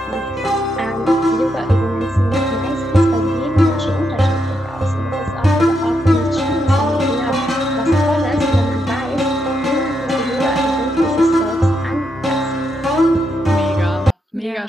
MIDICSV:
0, 0, Header, 1, 4, 480
1, 0, Start_track
1, 0, Tempo, 623701
1, 1302, Time_signature, 4, 2, 24, 8
1, 5615, Tempo, 615385
1, 10925, End_track
2, 0, Start_track
2, 0, Title_t, "Sitar"
2, 0, Program_c, 0, 104
2, 0, Note_on_c, 0, 72, 84
2, 87, Note_off_c, 0, 72, 0
2, 96, Note_on_c, 0, 72, 34
2, 280, Note_off_c, 0, 72, 0
2, 283, Note_on_c, 0, 71, 56
2, 335, Note_off_c, 0, 71, 0
2, 344, Note_on_c, 0, 67, 81
2, 816, Note_off_c, 0, 67, 0
2, 819, Note_on_c, 0, 64, 68
2, 930, Note_off_c, 0, 64, 0
2, 939, Note_on_c, 0, 64, 66
2, 1306, Note_on_c, 0, 72, 35
2, 1528, Note_off_c, 0, 72, 0
2, 1546, Note_on_c, 0, 72, 36
2, 1632, Note_off_c, 0, 64, 0
2, 1769, Note_off_c, 0, 72, 0
2, 1782, Note_on_c, 0, 72, 35
2, 1796, Note_on_c, 0, 60, 76
2, 2006, Note_off_c, 0, 72, 0
2, 2028, Note_on_c, 0, 72, 36
2, 2250, Note_off_c, 0, 72, 0
2, 2266, Note_on_c, 0, 72, 33
2, 2275, Note_on_c, 0, 64, 93
2, 2285, Note_off_c, 0, 60, 0
2, 2489, Note_off_c, 0, 72, 0
2, 2511, Note_on_c, 0, 72, 35
2, 2732, Note_off_c, 0, 72, 0
2, 2754, Note_off_c, 0, 64, 0
2, 2757, Note_on_c, 0, 62, 82
2, 2984, Note_on_c, 0, 72, 34
2, 3208, Note_off_c, 0, 72, 0
2, 3223, Note_on_c, 0, 60, 63
2, 3245, Note_off_c, 0, 62, 0
2, 3703, Note_on_c, 0, 72, 34
2, 3912, Note_off_c, 0, 60, 0
2, 3926, Note_off_c, 0, 72, 0
2, 3947, Note_on_c, 0, 72, 35
2, 4168, Note_off_c, 0, 72, 0
2, 4189, Note_on_c, 0, 62, 86
2, 4305, Note_off_c, 0, 62, 0
2, 4308, Note_on_c, 0, 64, 95
2, 4665, Note_off_c, 0, 64, 0
2, 4668, Note_on_c, 0, 62, 87
2, 4909, Note_on_c, 0, 60, 77
2, 4911, Note_off_c, 0, 62, 0
2, 5147, Note_on_c, 0, 62, 76
2, 5151, Note_off_c, 0, 60, 0
2, 5386, Note_on_c, 0, 60, 80
2, 5389, Note_off_c, 0, 62, 0
2, 5628, Note_off_c, 0, 60, 0
2, 5637, Note_on_c, 0, 59, 78
2, 5751, Note_off_c, 0, 59, 0
2, 5760, Note_on_c, 0, 60, 72
2, 6054, Note_on_c, 0, 64, 64
2, 6070, Note_off_c, 0, 60, 0
2, 6099, Note_off_c, 0, 64, 0
2, 6102, Note_on_c, 0, 62, 87
2, 6406, Note_off_c, 0, 62, 0
2, 6415, Note_on_c, 0, 62, 58
2, 6463, Note_off_c, 0, 62, 0
2, 6478, Note_on_c, 0, 60, 80
2, 6837, Note_off_c, 0, 60, 0
2, 6841, Note_on_c, 0, 59, 75
2, 7080, Note_off_c, 0, 59, 0
2, 7083, Note_on_c, 0, 60, 79
2, 7308, Note_on_c, 0, 72, 35
2, 7433, Note_off_c, 0, 60, 0
2, 7442, Note_on_c, 0, 60, 79
2, 7530, Note_off_c, 0, 72, 0
2, 7770, Note_off_c, 0, 60, 0
2, 7796, Note_on_c, 0, 59, 72
2, 8034, Note_off_c, 0, 59, 0
2, 8037, Note_on_c, 0, 60, 82
2, 8148, Note_off_c, 0, 60, 0
2, 8158, Note_on_c, 0, 60, 82
2, 8459, Note_off_c, 0, 60, 0
2, 8478, Note_on_c, 0, 64, 61
2, 8507, Note_off_c, 0, 64, 0
2, 8517, Note_on_c, 0, 62, 80
2, 8635, Note_off_c, 0, 62, 0
2, 8641, Note_on_c, 0, 64, 85
2, 8747, Note_off_c, 0, 64, 0
2, 8757, Note_on_c, 0, 64, 77
2, 8989, Note_on_c, 0, 72, 34
2, 9199, Note_off_c, 0, 64, 0
2, 9210, Note_off_c, 0, 72, 0
2, 9468, Note_on_c, 0, 60, 81
2, 9706, Note_on_c, 0, 72, 34
2, 9927, Note_off_c, 0, 72, 0
2, 9936, Note_on_c, 0, 64, 94
2, 9959, Note_off_c, 0, 60, 0
2, 10179, Note_on_c, 0, 72, 32
2, 10402, Note_off_c, 0, 72, 0
2, 10413, Note_off_c, 0, 64, 0
2, 10416, Note_on_c, 0, 62, 84
2, 10663, Note_on_c, 0, 72, 31
2, 10883, Note_off_c, 0, 72, 0
2, 10891, Note_on_c, 0, 60, 67
2, 10910, Note_off_c, 0, 62, 0
2, 10925, Note_off_c, 0, 60, 0
2, 10925, End_track
3, 0, Start_track
3, 0, Title_t, "Tanpura"
3, 0, Program_c, 1, 104
3, 0, Note_on_c, 1, 36, 54
3, 0, Note_on_c, 1, 43, 56
3, 0, Note_on_c, 1, 48, 58
3, 212, Note_off_c, 1, 43, 0
3, 215, Note_on_c, 1, 43, 60
3, 658, Note_off_c, 1, 48, 0
3, 658, Note_on_c, 1, 48, 56
3, 1109, Note_off_c, 1, 48, 0
3, 1109, Note_on_c, 1, 48, 52
3, 1545, Note_off_c, 1, 36, 0
3, 1548, Note_on_c, 1, 36, 61
3, 1994, Note_off_c, 1, 43, 0
3, 1997, Note_on_c, 1, 43, 51
3, 2432, Note_off_c, 1, 48, 0
3, 2432, Note_on_c, 1, 48, 57
3, 2873, Note_off_c, 1, 48, 0
3, 2873, Note_on_c, 1, 48, 55
3, 3227, Note_off_c, 1, 43, 0
3, 3227, Note_on_c, 1, 43, 59
3, 3666, Note_off_c, 1, 48, 0
3, 3666, Note_on_c, 1, 48, 52
3, 4107, Note_off_c, 1, 48, 0
3, 4107, Note_on_c, 1, 48, 51
3, 4540, Note_off_c, 1, 36, 0
3, 4543, Note_on_c, 1, 36, 55
3, 4987, Note_off_c, 1, 43, 0
3, 4987, Note_on_c, 1, 43, 54
3, 5427, Note_off_c, 1, 48, 0
3, 5427, Note_on_c, 1, 48, 54
3, 5869, Note_off_c, 1, 48, 0
3, 5869, Note_on_c, 1, 48, 55
3, 6304, Note_off_c, 1, 36, 0
3, 6307, Note_on_c, 1, 36, 56
3, 6753, Note_off_c, 1, 43, 0
3, 6756, Note_on_c, 1, 43, 58
3, 7201, Note_off_c, 1, 48, 0
3, 7201, Note_on_c, 1, 48, 62
3, 7646, Note_off_c, 1, 48, 0
3, 7646, Note_on_c, 1, 48, 58
3, 8082, Note_off_c, 1, 36, 0
3, 8085, Note_on_c, 1, 36, 59
3, 8519, Note_off_c, 1, 43, 0
3, 8523, Note_on_c, 1, 43, 63
3, 8964, Note_off_c, 1, 48, 0
3, 8964, Note_on_c, 1, 48, 57
3, 9410, Note_off_c, 1, 48, 0
3, 9410, Note_on_c, 1, 48, 58
3, 9838, Note_off_c, 1, 36, 0
3, 9841, Note_on_c, 1, 36, 59
3, 10276, Note_off_c, 1, 43, 0
3, 10279, Note_on_c, 1, 43, 51
3, 10724, Note_off_c, 1, 48, 0
3, 10724, Note_on_c, 1, 48, 54
3, 10925, Note_off_c, 1, 36, 0
3, 10925, Note_off_c, 1, 43, 0
3, 10925, Note_off_c, 1, 48, 0
3, 10925, End_track
4, 0, Start_track
4, 0, Title_t, "Tabla"
4, 98, Note_on_c, 9, 60, 59
4, 175, Note_off_c, 9, 60, 0
4, 338, Note_on_c, 9, 60, 73
4, 415, Note_off_c, 9, 60, 0
4, 587, Note_on_c, 9, 60, 58
4, 664, Note_off_c, 9, 60, 0
4, 826, Note_on_c, 9, 60, 67
4, 903, Note_off_c, 9, 60, 0
4, 1305, Note_on_c, 9, 60, 73
4, 1305, Note_on_c, 9, 64, 63
4, 1382, Note_off_c, 9, 60, 0
4, 1382, Note_off_c, 9, 64, 0
4, 1547, Note_on_c, 9, 62, 59
4, 1624, Note_off_c, 9, 62, 0
4, 1663, Note_on_c, 9, 64, 57
4, 1740, Note_off_c, 9, 64, 0
4, 1786, Note_on_c, 9, 60, 72
4, 1863, Note_off_c, 9, 60, 0
4, 2266, Note_on_c, 9, 60, 70
4, 2266, Note_on_c, 9, 64, 71
4, 2343, Note_off_c, 9, 60, 0
4, 2343, Note_off_c, 9, 64, 0
4, 2503, Note_on_c, 9, 62, 57
4, 2580, Note_off_c, 9, 62, 0
4, 2742, Note_on_c, 9, 60, 67
4, 2742, Note_on_c, 9, 64, 65
4, 2819, Note_off_c, 9, 60, 0
4, 2819, Note_off_c, 9, 64, 0
4, 2981, Note_on_c, 9, 64, 51
4, 3058, Note_off_c, 9, 64, 0
4, 3222, Note_on_c, 9, 60, 92
4, 3222, Note_on_c, 9, 64, 87
4, 3299, Note_off_c, 9, 60, 0
4, 3299, Note_off_c, 9, 64, 0
4, 3703, Note_on_c, 9, 63, 66
4, 3703, Note_on_c, 9, 64, 60
4, 3780, Note_off_c, 9, 63, 0
4, 3780, Note_off_c, 9, 64, 0
4, 3942, Note_on_c, 9, 60, 59
4, 4019, Note_off_c, 9, 60, 0
4, 4061, Note_on_c, 9, 37, 51
4, 4138, Note_off_c, 9, 37, 0
4, 4182, Note_on_c, 9, 63, 74
4, 4182, Note_on_c, 9, 64, 63
4, 4259, Note_off_c, 9, 63, 0
4, 4259, Note_off_c, 9, 64, 0
4, 4659, Note_on_c, 9, 63, 67
4, 4659, Note_on_c, 9, 64, 58
4, 4736, Note_off_c, 9, 63, 0
4, 4736, Note_off_c, 9, 64, 0
4, 4902, Note_on_c, 9, 60, 55
4, 4978, Note_off_c, 9, 60, 0
4, 5020, Note_on_c, 9, 37, 59
4, 5097, Note_off_c, 9, 37, 0
4, 5140, Note_on_c, 9, 60, 70
4, 5140, Note_on_c, 9, 64, 63
4, 5217, Note_off_c, 9, 60, 0
4, 5217, Note_off_c, 9, 64, 0
4, 5378, Note_on_c, 9, 62, 55
4, 5455, Note_off_c, 9, 62, 0
4, 5614, Note_on_c, 9, 60, 68
4, 5692, Note_off_c, 9, 60, 0
4, 6100, Note_on_c, 9, 63, 72
4, 6100, Note_on_c, 9, 64, 65
4, 6178, Note_off_c, 9, 63, 0
4, 6178, Note_off_c, 9, 64, 0
4, 6337, Note_on_c, 9, 60, 53
4, 6415, Note_off_c, 9, 60, 0
4, 6459, Note_on_c, 9, 37, 56
4, 6537, Note_off_c, 9, 37, 0
4, 6578, Note_on_c, 9, 63, 70
4, 6578, Note_on_c, 9, 64, 61
4, 6656, Note_off_c, 9, 63, 0
4, 6656, Note_off_c, 9, 64, 0
4, 7066, Note_on_c, 9, 63, 76
4, 7144, Note_off_c, 9, 63, 0
4, 7303, Note_on_c, 9, 60, 59
4, 7381, Note_off_c, 9, 60, 0
4, 7546, Note_on_c, 9, 60, 68
4, 7624, Note_off_c, 9, 60, 0
4, 7789, Note_on_c, 9, 60, 55
4, 7867, Note_off_c, 9, 60, 0
4, 8026, Note_on_c, 9, 60, 73
4, 8104, Note_off_c, 9, 60, 0
4, 8271, Note_on_c, 9, 60, 61
4, 8349, Note_off_c, 9, 60, 0
4, 8506, Note_on_c, 9, 60, 67
4, 8584, Note_off_c, 9, 60, 0
4, 8988, Note_on_c, 9, 60, 72
4, 8988, Note_on_c, 9, 64, 63
4, 9066, Note_off_c, 9, 60, 0
4, 9066, Note_off_c, 9, 64, 0
4, 9227, Note_on_c, 9, 62, 59
4, 9305, Note_off_c, 9, 62, 0
4, 9467, Note_on_c, 9, 60, 70
4, 9545, Note_off_c, 9, 60, 0
4, 9947, Note_on_c, 9, 62, 75
4, 10025, Note_off_c, 9, 62, 0
4, 10067, Note_on_c, 9, 62, 56
4, 10145, Note_off_c, 9, 62, 0
4, 10183, Note_on_c, 9, 37, 56
4, 10261, Note_off_c, 9, 37, 0
4, 10307, Note_on_c, 9, 62, 52
4, 10385, Note_off_c, 9, 62, 0
4, 10425, Note_on_c, 9, 60, 70
4, 10425, Note_on_c, 9, 64, 61
4, 10503, Note_off_c, 9, 60, 0
4, 10503, Note_off_c, 9, 64, 0
4, 10661, Note_on_c, 9, 64, 52
4, 10739, Note_off_c, 9, 64, 0
4, 10897, Note_on_c, 9, 60, 87
4, 10897, Note_on_c, 9, 64, 78
4, 10925, Note_off_c, 9, 60, 0
4, 10925, Note_off_c, 9, 64, 0
4, 10925, End_track
0, 0, End_of_file